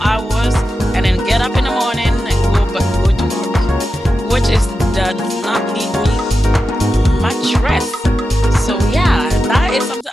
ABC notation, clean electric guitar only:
X:1
M:4/4
L:1/16
Q:"Swing 16ths" 1/4=120
K:G#dor
V:1 name="Clean electric guitar"
[B,FA] z [B,FA]2 z2 [B,FG]2 z [B,FA] z2 [B,FA]2 z2 | [A,EG] z [A,EG]2 z2 [A,EG]2 z [A,EG] z2 [A,EA]2 z2 | [A,EG] z [A,EG]2 z2 [A,EG]2 z [A,EG] z2 [A,EG]2 z2 | [B,FGA]2 z3 [B,FGA] z2 [B,FGA]2 z [B,FGA] z4 |
[B,FGc]2 z3 [B,FGc] z2 [B,FGA]2 z [B,FGA] z4 |]